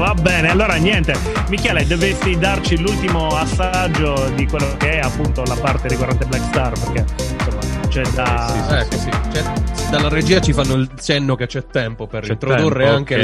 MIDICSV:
0, 0, Header, 1, 5, 480
1, 0, Start_track
1, 0, Tempo, 431655
1, 77, Time_signature, 4, 2, 24, 8
1, 11940, End_track
2, 0, Start_track
2, 0, Title_t, "Synth arpeggio sound"
2, 0, Program_c, 0, 84
2, 197, Note_on_c, 0, 60, 75
2, 273, Note_off_c, 0, 60, 0
2, 317, Note_on_c, 0, 57, 75
2, 393, Note_off_c, 0, 57, 0
2, 557, Note_on_c, 0, 60, 82
2, 633, Note_off_c, 0, 60, 0
2, 677, Note_on_c, 0, 57, 74
2, 753, Note_off_c, 0, 57, 0
2, 918, Note_on_c, 0, 60, 76
2, 993, Note_off_c, 0, 60, 0
2, 1037, Note_on_c, 0, 57, 85
2, 1113, Note_off_c, 0, 57, 0
2, 1278, Note_on_c, 0, 69, 75
2, 1354, Note_off_c, 0, 69, 0
2, 1397, Note_on_c, 0, 69, 103
2, 1511, Note_off_c, 0, 69, 0
2, 1638, Note_on_c, 0, 65, 73
2, 1713, Note_off_c, 0, 65, 0
2, 1757, Note_on_c, 0, 77, 77
2, 1803, Note_off_c, 0, 77, 0
2, 1997, Note_on_c, 0, 60, 83
2, 2073, Note_off_c, 0, 60, 0
2, 2237, Note_on_c, 0, 72, 73
2, 2313, Note_off_c, 0, 72, 0
2, 2357, Note_on_c, 0, 60, 76
2, 2433, Note_off_c, 0, 60, 0
2, 2598, Note_on_c, 0, 72, 75
2, 2674, Note_off_c, 0, 72, 0
2, 2718, Note_on_c, 0, 60, 71
2, 2794, Note_off_c, 0, 60, 0
2, 2958, Note_on_c, 0, 72, 82
2, 3034, Note_off_c, 0, 72, 0
2, 3078, Note_on_c, 0, 60, 75
2, 3154, Note_off_c, 0, 60, 0
2, 3318, Note_on_c, 0, 72, 76
2, 3394, Note_off_c, 0, 72, 0
2, 3438, Note_on_c, 0, 60, 84
2, 3513, Note_off_c, 0, 60, 0
2, 3678, Note_on_c, 0, 72, 77
2, 3754, Note_off_c, 0, 72, 0
2, 3798, Note_on_c, 0, 60, 75
2, 3874, Note_off_c, 0, 60, 0
2, 4038, Note_on_c, 0, 70, 78
2, 4114, Note_off_c, 0, 70, 0
2, 4158, Note_on_c, 0, 58, 74
2, 4233, Note_off_c, 0, 58, 0
2, 4397, Note_on_c, 0, 70, 80
2, 4473, Note_off_c, 0, 70, 0
2, 4518, Note_on_c, 0, 58, 76
2, 4594, Note_off_c, 0, 58, 0
2, 4757, Note_on_c, 0, 70, 76
2, 4833, Note_off_c, 0, 70, 0
2, 4877, Note_on_c, 0, 58, 83
2, 4953, Note_off_c, 0, 58, 0
2, 5117, Note_on_c, 0, 70, 75
2, 5193, Note_off_c, 0, 70, 0
2, 5236, Note_on_c, 0, 58, 76
2, 5313, Note_off_c, 0, 58, 0
2, 5476, Note_on_c, 0, 70, 75
2, 5553, Note_off_c, 0, 70, 0
2, 5597, Note_on_c, 0, 58, 78
2, 5673, Note_off_c, 0, 58, 0
2, 5837, Note_on_c, 0, 70, 81
2, 5913, Note_off_c, 0, 70, 0
2, 5957, Note_on_c, 0, 58, 77
2, 6033, Note_off_c, 0, 58, 0
2, 6197, Note_on_c, 0, 70, 75
2, 6273, Note_off_c, 0, 70, 0
2, 6316, Note_on_c, 0, 58, 80
2, 6393, Note_off_c, 0, 58, 0
2, 6557, Note_on_c, 0, 70, 74
2, 6633, Note_off_c, 0, 70, 0
2, 6676, Note_on_c, 0, 58, 77
2, 6753, Note_off_c, 0, 58, 0
2, 6917, Note_on_c, 0, 70, 74
2, 6993, Note_off_c, 0, 70, 0
2, 7037, Note_on_c, 0, 58, 75
2, 7113, Note_off_c, 0, 58, 0
2, 7276, Note_on_c, 0, 70, 84
2, 7353, Note_off_c, 0, 70, 0
2, 7396, Note_on_c, 0, 58, 77
2, 7473, Note_off_c, 0, 58, 0
2, 7636, Note_on_c, 0, 70, 75
2, 7713, Note_off_c, 0, 70, 0
2, 7756, Note_on_c, 0, 60, 83
2, 7833, Note_off_c, 0, 60, 0
2, 7995, Note_on_c, 0, 72, 76
2, 8072, Note_off_c, 0, 72, 0
2, 8115, Note_on_c, 0, 60, 76
2, 8192, Note_off_c, 0, 60, 0
2, 8355, Note_on_c, 0, 72, 76
2, 8432, Note_off_c, 0, 72, 0
2, 8474, Note_on_c, 0, 60, 74
2, 8552, Note_off_c, 0, 60, 0
2, 8715, Note_on_c, 0, 72, 82
2, 8792, Note_off_c, 0, 72, 0
2, 8836, Note_on_c, 0, 60, 73
2, 8913, Note_off_c, 0, 60, 0
2, 9075, Note_on_c, 0, 72, 77
2, 9152, Note_off_c, 0, 72, 0
2, 9197, Note_on_c, 0, 60, 83
2, 9242, Note_off_c, 0, 60, 0
2, 9435, Note_on_c, 0, 60, 77
2, 9512, Note_off_c, 0, 60, 0
2, 9556, Note_on_c, 0, 60, 76
2, 9602, Note_off_c, 0, 60, 0
2, 9797, Note_on_c, 0, 69, 76
2, 9873, Note_off_c, 0, 69, 0
2, 9916, Note_on_c, 0, 57, 77
2, 9993, Note_off_c, 0, 57, 0
2, 10156, Note_on_c, 0, 69, 84
2, 10233, Note_off_c, 0, 69, 0
2, 10277, Note_on_c, 0, 57, 75
2, 10353, Note_off_c, 0, 57, 0
2, 10517, Note_on_c, 0, 69, 76
2, 10593, Note_off_c, 0, 69, 0
2, 10637, Note_on_c, 0, 57, 82
2, 10713, Note_off_c, 0, 57, 0
2, 10877, Note_on_c, 0, 69, 78
2, 10953, Note_off_c, 0, 69, 0
2, 10997, Note_on_c, 0, 57, 76
2, 11073, Note_off_c, 0, 57, 0
2, 11236, Note_on_c, 0, 69, 77
2, 11313, Note_off_c, 0, 69, 0
2, 11357, Note_on_c, 0, 57, 78
2, 11433, Note_off_c, 0, 57, 0
2, 11597, Note_on_c, 0, 70, 83
2, 11673, Note_off_c, 0, 70, 0
2, 11717, Note_on_c, 0, 58, 76
2, 11793, Note_off_c, 0, 58, 0
2, 11940, End_track
3, 0, Start_track
3, 0, Title_t, "String section"
3, 0, Program_c, 1, 48
3, 0, Note_on_c, 1, 57, 69
3, 0, Note_on_c, 1, 65, 82
3, 76, Note_on_c, 1, 53, 70
3, 77, Note_on_c, 1, 48, 73
3, 1960, Note_off_c, 1, 57, 0
3, 1960, Note_off_c, 1, 65, 0
3, 1977, Note_off_c, 1, 53, 0
3, 1978, Note_off_c, 1, 48, 0
3, 1996, Note_on_c, 1, 51, 76
3, 1996, Note_on_c, 1, 60, 67
3, 1996, Note_on_c, 1, 67, 82
3, 1997, Note_on_c, 1, 55, 69
3, 3897, Note_off_c, 1, 51, 0
3, 3897, Note_off_c, 1, 60, 0
3, 3917, Note_on_c, 1, 50, 75
3, 3917, Note_on_c, 1, 58, 69
3, 5798, Note_off_c, 1, 55, 0
3, 5798, Note_off_c, 1, 67, 0
3, 5818, Note_off_c, 1, 58, 0
3, 5835, Note_on_c, 1, 53, 68
3, 5835, Note_on_c, 1, 65, 86
3, 5836, Note_on_c, 1, 58, 71
3, 7718, Note_off_c, 1, 50, 0
3, 7737, Note_off_c, 1, 53, 0
3, 7737, Note_off_c, 1, 58, 0
3, 7737, Note_off_c, 1, 65, 0
3, 7755, Note_on_c, 1, 48, 75
3, 7756, Note_on_c, 1, 51, 69
3, 7757, Note_on_c, 1, 55, 70
3, 7757, Note_on_c, 1, 63, 85
3, 9657, Note_off_c, 1, 48, 0
3, 9657, Note_off_c, 1, 51, 0
3, 9657, Note_off_c, 1, 55, 0
3, 9658, Note_off_c, 1, 63, 0
3, 9674, Note_on_c, 1, 48, 76
3, 9675, Note_on_c, 1, 53, 70
3, 9675, Note_on_c, 1, 57, 69
3, 9675, Note_on_c, 1, 65, 83
3, 11576, Note_off_c, 1, 48, 0
3, 11576, Note_off_c, 1, 57, 0
3, 11576, Note_off_c, 1, 65, 0
3, 11577, Note_off_c, 1, 53, 0
3, 11596, Note_on_c, 1, 58, 68
3, 11597, Note_on_c, 1, 50, 76
3, 11597, Note_on_c, 1, 55, 70
3, 11597, Note_on_c, 1, 67, 82
3, 11940, Note_off_c, 1, 50, 0
3, 11940, Note_off_c, 1, 55, 0
3, 11940, Note_off_c, 1, 58, 0
3, 11940, Note_off_c, 1, 67, 0
3, 11940, End_track
4, 0, Start_track
4, 0, Title_t, "FM bass"
4, 0, Program_c, 2, 39
4, 0, Note_on_c, 2, 29, 91
4, 115, Note_off_c, 2, 29, 0
4, 317, Note_on_c, 2, 29, 93
4, 475, Note_off_c, 2, 29, 0
4, 797, Note_on_c, 2, 29, 85
4, 955, Note_off_c, 2, 29, 0
4, 1276, Note_on_c, 2, 41, 94
4, 1435, Note_off_c, 2, 41, 0
4, 1756, Note_on_c, 2, 29, 91
4, 1835, Note_off_c, 2, 29, 0
4, 1876, Note_on_c, 2, 36, 97
4, 2034, Note_off_c, 2, 36, 0
4, 2236, Note_on_c, 2, 36, 94
4, 2395, Note_off_c, 2, 36, 0
4, 2716, Note_on_c, 2, 36, 84
4, 2874, Note_off_c, 2, 36, 0
4, 3195, Note_on_c, 2, 36, 85
4, 3354, Note_off_c, 2, 36, 0
4, 3676, Note_on_c, 2, 36, 91
4, 3755, Note_off_c, 2, 36, 0
4, 3795, Note_on_c, 2, 31, 91
4, 3954, Note_off_c, 2, 31, 0
4, 4156, Note_on_c, 2, 31, 93
4, 4315, Note_off_c, 2, 31, 0
4, 4636, Note_on_c, 2, 31, 84
4, 4795, Note_off_c, 2, 31, 0
4, 5116, Note_on_c, 2, 31, 85
4, 5275, Note_off_c, 2, 31, 0
4, 5595, Note_on_c, 2, 31, 92
4, 5675, Note_off_c, 2, 31, 0
4, 5715, Note_on_c, 2, 34, 90
4, 5874, Note_off_c, 2, 34, 0
4, 6076, Note_on_c, 2, 34, 96
4, 6235, Note_off_c, 2, 34, 0
4, 6555, Note_on_c, 2, 34, 86
4, 6714, Note_off_c, 2, 34, 0
4, 7035, Note_on_c, 2, 34, 85
4, 7194, Note_off_c, 2, 34, 0
4, 7515, Note_on_c, 2, 34, 93
4, 7595, Note_off_c, 2, 34, 0
4, 7635, Note_on_c, 2, 36, 90
4, 7794, Note_off_c, 2, 36, 0
4, 7995, Note_on_c, 2, 36, 95
4, 8154, Note_off_c, 2, 36, 0
4, 8475, Note_on_c, 2, 36, 83
4, 8634, Note_off_c, 2, 36, 0
4, 8956, Note_on_c, 2, 31, 99
4, 9115, Note_off_c, 2, 31, 0
4, 9435, Note_on_c, 2, 36, 91
4, 9515, Note_off_c, 2, 36, 0
4, 9556, Note_on_c, 2, 29, 98
4, 9714, Note_off_c, 2, 29, 0
4, 9916, Note_on_c, 2, 29, 98
4, 10075, Note_off_c, 2, 29, 0
4, 10396, Note_on_c, 2, 29, 84
4, 10555, Note_off_c, 2, 29, 0
4, 10877, Note_on_c, 2, 29, 86
4, 11035, Note_off_c, 2, 29, 0
4, 11357, Note_on_c, 2, 29, 90
4, 11436, Note_off_c, 2, 29, 0
4, 11476, Note_on_c, 2, 31, 92
4, 11635, Note_off_c, 2, 31, 0
4, 11837, Note_on_c, 2, 31, 97
4, 11940, Note_off_c, 2, 31, 0
4, 11940, End_track
5, 0, Start_track
5, 0, Title_t, "Drums"
5, 76, Note_on_c, 9, 36, 111
5, 76, Note_on_c, 9, 42, 80
5, 187, Note_off_c, 9, 36, 0
5, 188, Note_off_c, 9, 42, 0
5, 196, Note_on_c, 9, 42, 53
5, 307, Note_off_c, 9, 42, 0
5, 317, Note_on_c, 9, 46, 95
5, 428, Note_off_c, 9, 46, 0
5, 437, Note_on_c, 9, 42, 51
5, 548, Note_off_c, 9, 42, 0
5, 556, Note_on_c, 9, 36, 109
5, 556, Note_on_c, 9, 39, 115
5, 556, Note_on_c, 9, 42, 80
5, 667, Note_off_c, 9, 36, 0
5, 667, Note_off_c, 9, 39, 0
5, 667, Note_off_c, 9, 42, 0
5, 677, Note_on_c, 9, 42, 51
5, 788, Note_off_c, 9, 42, 0
5, 796, Note_on_c, 9, 46, 85
5, 908, Note_off_c, 9, 46, 0
5, 916, Note_on_c, 9, 42, 54
5, 1027, Note_off_c, 9, 42, 0
5, 1036, Note_on_c, 9, 36, 109
5, 1036, Note_on_c, 9, 42, 82
5, 1147, Note_off_c, 9, 36, 0
5, 1147, Note_off_c, 9, 42, 0
5, 1156, Note_on_c, 9, 42, 52
5, 1268, Note_off_c, 9, 42, 0
5, 1276, Note_on_c, 9, 36, 57
5, 1276, Note_on_c, 9, 39, 58
5, 1276, Note_on_c, 9, 46, 96
5, 1387, Note_off_c, 9, 36, 0
5, 1387, Note_off_c, 9, 39, 0
5, 1387, Note_off_c, 9, 46, 0
5, 1397, Note_on_c, 9, 42, 53
5, 1508, Note_off_c, 9, 42, 0
5, 1516, Note_on_c, 9, 36, 111
5, 1517, Note_on_c, 9, 39, 115
5, 1517, Note_on_c, 9, 42, 79
5, 1627, Note_off_c, 9, 36, 0
5, 1628, Note_off_c, 9, 39, 0
5, 1628, Note_off_c, 9, 42, 0
5, 1637, Note_on_c, 9, 42, 53
5, 1748, Note_off_c, 9, 42, 0
5, 1756, Note_on_c, 9, 46, 86
5, 1867, Note_off_c, 9, 46, 0
5, 1876, Note_on_c, 9, 42, 55
5, 1987, Note_off_c, 9, 42, 0
5, 1996, Note_on_c, 9, 36, 116
5, 1997, Note_on_c, 9, 42, 78
5, 1997, Note_on_c, 9, 49, 72
5, 2107, Note_off_c, 9, 36, 0
5, 2108, Note_off_c, 9, 42, 0
5, 2108, Note_off_c, 9, 49, 0
5, 2116, Note_on_c, 9, 42, 51
5, 2227, Note_off_c, 9, 42, 0
5, 2236, Note_on_c, 9, 46, 99
5, 2347, Note_off_c, 9, 46, 0
5, 2356, Note_on_c, 9, 42, 52
5, 2467, Note_off_c, 9, 42, 0
5, 2476, Note_on_c, 9, 36, 115
5, 2476, Note_on_c, 9, 39, 119
5, 2476, Note_on_c, 9, 42, 78
5, 2587, Note_off_c, 9, 36, 0
5, 2587, Note_off_c, 9, 39, 0
5, 2587, Note_off_c, 9, 42, 0
5, 2596, Note_on_c, 9, 42, 52
5, 2707, Note_off_c, 9, 42, 0
5, 2716, Note_on_c, 9, 46, 88
5, 2827, Note_off_c, 9, 46, 0
5, 2836, Note_on_c, 9, 42, 53
5, 2948, Note_off_c, 9, 42, 0
5, 2956, Note_on_c, 9, 36, 112
5, 2956, Note_on_c, 9, 42, 81
5, 3067, Note_off_c, 9, 36, 0
5, 3068, Note_off_c, 9, 42, 0
5, 3076, Note_on_c, 9, 42, 53
5, 3187, Note_off_c, 9, 42, 0
5, 3196, Note_on_c, 9, 46, 102
5, 3308, Note_off_c, 9, 46, 0
5, 3317, Note_on_c, 9, 42, 53
5, 3428, Note_off_c, 9, 42, 0
5, 3436, Note_on_c, 9, 36, 118
5, 3437, Note_on_c, 9, 39, 118
5, 3437, Note_on_c, 9, 42, 80
5, 3547, Note_off_c, 9, 36, 0
5, 3548, Note_off_c, 9, 39, 0
5, 3548, Note_off_c, 9, 42, 0
5, 3557, Note_on_c, 9, 42, 53
5, 3668, Note_off_c, 9, 42, 0
5, 3676, Note_on_c, 9, 46, 89
5, 3787, Note_off_c, 9, 46, 0
5, 3796, Note_on_c, 9, 42, 56
5, 3907, Note_off_c, 9, 42, 0
5, 3916, Note_on_c, 9, 36, 120
5, 3916, Note_on_c, 9, 42, 75
5, 4027, Note_off_c, 9, 36, 0
5, 4027, Note_off_c, 9, 42, 0
5, 4036, Note_on_c, 9, 42, 53
5, 4147, Note_off_c, 9, 42, 0
5, 4155, Note_on_c, 9, 46, 104
5, 4267, Note_off_c, 9, 46, 0
5, 4276, Note_on_c, 9, 42, 51
5, 4387, Note_off_c, 9, 42, 0
5, 4396, Note_on_c, 9, 36, 119
5, 4396, Note_on_c, 9, 39, 119
5, 4396, Note_on_c, 9, 42, 78
5, 4507, Note_off_c, 9, 36, 0
5, 4507, Note_off_c, 9, 39, 0
5, 4507, Note_off_c, 9, 42, 0
5, 4516, Note_on_c, 9, 42, 52
5, 4627, Note_off_c, 9, 42, 0
5, 4636, Note_on_c, 9, 46, 92
5, 4747, Note_off_c, 9, 46, 0
5, 4756, Note_on_c, 9, 42, 52
5, 4867, Note_off_c, 9, 42, 0
5, 4876, Note_on_c, 9, 36, 122
5, 4876, Note_on_c, 9, 42, 79
5, 4987, Note_off_c, 9, 36, 0
5, 4987, Note_off_c, 9, 42, 0
5, 4996, Note_on_c, 9, 42, 52
5, 5107, Note_off_c, 9, 42, 0
5, 5116, Note_on_c, 9, 36, 61
5, 5116, Note_on_c, 9, 39, 60
5, 5116, Note_on_c, 9, 46, 106
5, 5227, Note_off_c, 9, 36, 0
5, 5227, Note_off_c, 9, 39, 0
5, 5227, Note_off_c, 9, 46, 0
5, 5236, Note_on_c, 9, 42, 50
5, 5347, Note_off_c, 9, 42, 0
5, 5355, Note_on_c, 9, 39, 118
5, 5355, Note_on_c, 9, 42, 76
5, 5356, Note_on_c, 9, 36, 121
5, 5467, Note_off_c, 9, 36, 0
5, 5467, Note_off_c, 9, 39, 0
5, 5467, Note_off_c, 9, 42, 0
5, 5476, Note_on_c, 9, 42, 52
5, 5587, Note_off_c, 9, 42, 0
5, 5596, Note_on_c, 9, 46, 96
5, 5707, Note_off_c, 9, 46, 0
5, 5716, Note_on_c, 9, 42, 54
5, 5827, Note_off_c, 9, 42, 0
5, 5836, Note_on_c, 9, 36, 124
5, 5836, Note_on_c, 9, 42, 75
5, 5947, Note_off_c, 9, 36, 0
5, 5947, Note_off_c, 9, 42, 0
5, 5956, Note_on_c, 9, 42, 51
5, 6067, Note_off_c, 9, 42, 0
5, 6076, Note_on_c, 9, 46, 106
5, 6187, Note_off_c, 9, 46, 0
5, 6196, Note_on_c, 9, 42, 48
5, 6307, Note_off_c, 9, 42, 0
5, 6316, Note_on_c, 9, 36, 123
5, 6316, Note_on_c, 9, 39, 118
5, 6316, Note_on_c, 9, 42, 73
5, 6427, Note_off_c, 9, 36, 0
5, 6427, Note_off_c, 9, 39, 0
5, 6427, Note_off_c, 9, 42, 0
5, 6436, Note_on_c, 9, 42, 48
5, 6547, Note_off_c, 9, 42, 0
5, 6556, Note_on_c, 9, 46, 91
5, 6667, Note_off_c, 9, 46, 0
5, 6676, Note_on_c, 9, 42, 50
5, 6787, Note_off_c, 9, 42, 0
5, 6795, Note_on_c, 9, 42, 77
5, 6796, Note_on_c, 9, 36, 119
5, 6907, Note_off_c, 9, 36, 0
5, 6907, Note_off_c, 9, 42, 0
5, 6915, Note_on_c, 9, 42, 51
5, 7027, Note_off_c, 9, 42, 0
5, 7035, Note_on_c, 9, 46, 106
5, 7146, Note_off_c, 9, 46, 0
5, 7156, Note_on_c, 9, 42, 51
5, 7267, Note_off_c, 9, 42, 0
5, 7276, Note_on_c, 9, 36, 123
5, 7276, Note_on_c, 9, 39, 120
5, 7276, Note_on_c, 9, 42, 74
5, 7387, Note_off_c, 9, 36, 0
5, 7387, Note_off_c, 9, 39, 0
5, 7387, Note_off_c, 9, 42, 0
5, 7395, Note_on_c, 9, 42, 51
5, 7507, Note_off_c, 9, 42, 0
5, 7516, Note_on_c, 9, 46, 94
5, 7627, Note_off_c, 9, 46, 0
5, 7636, Note_on_c, 9, 42, 52
5, 7747, Note_off_c, 9, 42, 0
5, 7756, Note_on_c, 9, 36, 122
5, 7756, Note_on_c, 9, 42, 72
5, 7867, Note_off_c, 9, 36, 0
5, 7867, Note_off_c, 9, 42, 0
5, 7876, Note_on_c, 9, 42, 49
5, 7987, Note_off_c, 9, 42, 0
5, 7996, Note_on_c, 9, 46, 104
5, 8107, Note_off_c, 9, 46, 0
5, 8116, Note_on_c, 9, 42, 47
5, 8227, Note_off_c, 9, 42, 0
5, 8236, Note_on_c, 9, 36, 121
5, 8236, Note_on_c, 9, 39, 114
5, 8236, Note_on_c, 9, 42, 74
5, 8347, Note_off_c, 9, 36, 0
5, 8347, Note_off_c, 9, 39, 0
5, 8347, Note_off_c, 9, 42, 0
5, 8356, Note_on_c, 9, 42, 50
5, 8467, Note_off_c, 9, 42, 0
5, 8475, Note_on_c, 9, 46, 92
5, 8586, Note_off_c, 9, 46, 0
5, 8596, Note_on_c, 9, 42, 48
5, 8707, Note_off_c, 9, 42, 0
5, 8716, Note_on_c, 9, 36, 123
5, 8716, Note_on_c, 9, 42, 73
5, 8827, Note_off_c, 9, 36, 0
5, 8827, Note_off_c, 9, 42, 0
5, 8836, Note_on_c, 9, 42, 50
5, 8947, Note_off_c, 9, 42, 0
5, 8956, Note_on_c, 9, 36, 62
5, 8956, Note_on_c, 9, 39, 58
5, 8956, Note_on_c, 9, 46, 106
5, 9067, Note_off_c, 9, 36, 0
5, 9067, Note_off_c, 9, 39, 0
5, 9067, Note_off_c, 9, 46, 0
5, 9075, Note_on_c, 9, 42, 50
5, 9187, Note_off_c, 9, 42, 0
5, 9195, Note_on_c, 9, 39, 116
5, 9195, Note_on_c, 9, 42, 72
5, 9196, Note_on_c, 9, 36, 119
5, 9307, Note_off_c, 9, 36, 0
5, 9307, Note_off_c, 9, 39, 0
5, 9307, Note_off_c, 9, 42, 0
5, 9316, Note_on_c, 9, 42, 49
5, 9427, Note_off_c, 9, 42, 0
5, 9436, Note_on_c, 9, 46, 95
5, 9547, Note_off_c, 9, 46, 0
5, 9556, Note_on_c, 9, 42, 50
5, 9667, Note_off_c, 9, 42, 0
5, 9676, Note_on_c, 9, 36, 115
5, 9676, Note_on_c, 9, 42, 72
5, 9787, Note_off_c, 9, 36, 0
5, 9787, Note_off_c, 9, 42, 0
5, 9796, Note_on_c, 9, 42, 50
5, 9907, Note_off_c, 9, 42, 0
5, 9916, Note_on_c, 9, 46, 100
5, 10027, Note_off_c, 9, 46, 0
5, 10037, Note_on_c, 9, 42, 48
5, 10148, Note_off_c, 9, 42, 0
5, 10156, Note_on_c, 9, 36, 115
5, 10156, Note_on_c, 9, 39, 111
5, 10156, Note_on_c, 9, 42, 73
5, 10267, Note_off_c, 9, 36, 0
5, 10268, Note_off_c, 9, 39, 0
5, 10268, Note_off_c, 9, 42, 0
5, 10277, Note_on_c, 9, 42, 48
5, 10388, Note_off_c, 9, 42, 0
5, 10397, Note_on_c, 9, 46, 89
5, 10508, Note_off_c, 9, 46, 0
5, 10516, Note_on_c, 9, 42, 50
5, 10627, Note_off_c, 9, 42, 0
5, 10636, Note_on_c, 9, 36, 113
5, 10636, Note_on_c, 9, 42, 76
5, 10747, Note_off_c, 9, 36, 0
5, 10748, Note_off_c, 9, 42, 0
5, 10756, Note_on_c, 9, 42, 50
5, 10867, Note_off_c, 9, 42, 0
5, 10876, Note_on_c, 9, 46, 101
5, 10988, Note_off_c, 9, 46, 0
5, 10997, Note_on_c, 9, 42, 50
5, 11108, Note_off_c, 9, 42, 0
5, 11116, Note_on_c, 9, 36, 115
5, 11117, Note_on_c, 9, 39, 109
5, 11117, Note_on_c, 9, 42, 72
5, 11227, Note_off_c, 9, 36, 0
5, 11228, Note_off_c, 9, 39, 0
5, 11228, Note_off_c, 9, 42, 0
5, 11237, Note_on_c, 9, 42, 50
5, 11348, Note_off_c, 9, 42, 0
5, 11357, Note_on_c, 9, 46, 90
5, 11468, Note_off_c, 9, 46, 0
5, 11477, Note_on_c, 9, 42, 52
5, 11588, Note_off_c, 9, 42, 0
5, 11596, Note_on_c, 9, 36, 113
5, 11597, Note_on_c, 9, 42, 75
5, 11707, Note_off_c, 9, 36, 0
5, 11708, Note_off_c, 9, 42, 0
5, 11717, Note_on_c, 9, 42, 51
5, 11828, Note_off_c, 9, 42, 0
5, 11837, Note_on_c, 9, 46, 97
5, 11940, Note_off_c, 9, 46, 0
5, 11940, End_track
0, 0, End_of_file